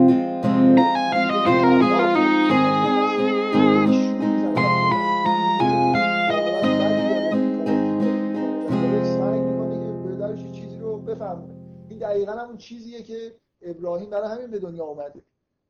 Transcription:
0.08 steel-string acoustic guitar F3 G#3 C4 F4
0.43 steel-string acoustic guitar F2 C3 F3 G#3 C4 F4
0.78 steel-string acoustic guitar F3 G#3 C4 F4, lead electric guitar A#5
0.95 lead electric guitar G#5
1.12 steel-string acoustic guitar F3 G#3 C4 F4, lead electric guitar F5
1.30 lead electric guitar D#5
1.46 steel-string acoustic guitar F2 C3 F3 G#3 C4 F4, lead electric guitar C5
1.63 lead electric guitar A#4
1.80 steel-string acoustic guitar F3 G#3 C4 F4, lead electric guitar G#4
1.99 lead electric guitar F4
2.14 steel-string acoustic guitar F3 G#3 C4 F4, lead electric guitar D#4
2.49 steel-string acoustic guitar G#2 D#3 G#3 C4 D#4 G#4, lead electric guitar G#4
2.83 steel-string acoustic guitar G#3 C4 D#4 G#4
3.17 steel-string acoustic guitar G#3 C4 D#4 G#4
3.52 steel-string acoustic guitar G#2 D#3 G#3 C4 D#4 G#4
3.85 steel-string acoustic guitar G#3 C4 D#4 G#4
4.20 steel-string acoustic guitar G#3 C4 D#4 G#4
4.55 steel-string acoustic guitar F2 C3 F3 G#3 F4 G#4, lead electric guitar C6
4.89 steel-string acoustic guitar G#3 F4 G#4, lead electric guitar B5
4.93 steel-string acoustic guitar F3
5.24 steel-string acoustic guitar F3 G#3 F4 G#4, lead electric guitar A#5
5.59 steel-string acoustic guitar F2 C3 F3 G#3 F4 G#4, lead electric guitar G#5
5.93 steel-string acoustic guitar F3 G#3 F4 G#4, lead electric guitar F5
6.27 steel-string acoustic guitar F3 G#3 F4 G#4, lead electric guitar D#5
6.61 steel-string acoustic guitar G#2 D#3 G#3 C4 D#4 G#4, lead electric guitar D#5
6.97 steel-string acoustic guitar G#3 C4 D#4 G#4
7.31 steel-string acoustic guitar G#3 C4 D#4 G#4
7.66 steel-string acoustic guitar G#2 D#3 G#3 C4 D#4 G#4
8.00 steel-string acoustic guitar G#3 C4 D#4 G#4
8.34 steel-string acoustic guitar G#3 C4 D#4 G#4
8.68 steel-string acoustic guitar F2 C3 F3
8.72 steel-string acoustic guitar G#3 C4 G#4

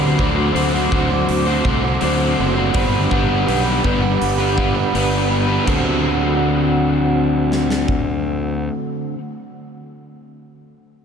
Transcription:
Already playing: fingered electric bass D2, overdriven electric guitar D3 F#3 A3 C4 D4 F#4 C5, ambient pad C5 F#5 D6
0.18 fingered electric bass D2, overdriven electric guitar A3 C4 D4 F#4 C5, kick
0.35 overdriven electric guitar A3 D4 F#4 C5
0.53 fingered electric bass D2, overdriven electric guitar D3 F#3 A3 C4 D4 F#4 C5, open hi-hat
0.74 overdriven electric guitar C4 F#4 C5
0.91 fingered electric bass D2, overdriven electric guitar A3 C4 D4 F#4 C5, kick
1.09 overdriven electric guitar C4 F#4 C5, muted overdriven electric guitar stroke
1.29 fingered electric bass D2, open hi-hat
1.46 overdriven electric guitar A3 C4 D4 F#4 C5
1.64 fingered electric bass C2, overdriven electric guitar A3 C4 D4 F#4 C5, kick
1.83 overdriven electric guitar C4 F#4 C5, muted overdriven electric guitar stroke
2.01 fingered electric bass D2, overdriven electric guitar D3 F#3 A3 C4 D4 F#4 C5, open hi-hat
2.38 fingered electric bass F#1, overdriven electric guitar A3 C4 F#4 C5
2.57 overdriven electric guitar A3 C4 D4 F#4 C5
2.74 fingered electric bass G1, overdriven electric guitar G3 B3 D4 G4 B4, ambient pad G4 B5, kick, open hi-hat
3.11 fingered electric bass G1, overdriven electric guitar G3 B3 D4 G4 B4, kick
3.29 overdriven electric guitar D4 G4 B4
3.47 fingered electric bass B1, overdriven electric guitar G3 B3 D4 G4 B4, open hi-hat
3.65 overdriven electric guitar B3 D4 B4
3.84 fingered electric bass G1, overdriven electric guitar G3 B3 D4 G4 B4, kick
4.02 overdriven electric guitar B3 D4 B4, muted overdriven electric guitar stroke
4.21 fingered electric bass G1, open hi-hat
4.39 overdriven electric guitar B3 D4 G4 B4
4.56 overdriven electric guitar G3 B3 D4 G4 B4, kick
4.75 overdriven electric guitar B3 D4 B4, muted overdriven electric guitar stroke
4.94 fingered electric bass G1, overdriven electric guitar G3 B3 D4 G4 B4, open hi-hat
5.29 overdriven electric guitar G3 B3 D4 B4
5.49 overdriven electric guitar B3 D4 G4 B4
5.65 fingered electric bass D2, overdriven electric guitar D3 A3 C4 A4, ambient pad D3 C4 F#5, kick, crash
5.70 overdriven electric guitar F#4
7.52 snare
7.70 snare
7.88 kick

